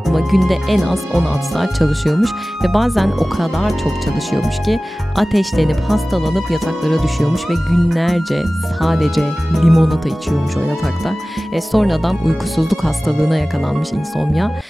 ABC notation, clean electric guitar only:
X:1
M:4/4
L:1/16
Q:"Swing 16ths" 1/4=82
K:Db
V:1 name="Clean electric guitar"
[CFA] z2 [CFB] z2 [CFB] [CFA] [CFA] z2 [CFB] [CFA] z [CFA] z | [B,EA] z2 [B,EB] z2 [B,EB] [B,EA] [B,EA] z2 [B,EB] z3 [EFB] | [EFB] z2 [EF_c] z2 [EFc] [EFB] [EFB] z2 [EFc] z3 [EFB] | [=B,^D^G] z2 [B,D_B] z2 [=B,D_B] [=B,DG] [=A,EG] z2 [A,E=A] z3 [A,EG] |
[DAc] z2 [DAd] z2 [DAd] [DAc] [DAc] z2 [DAd] z3 [DAc] |]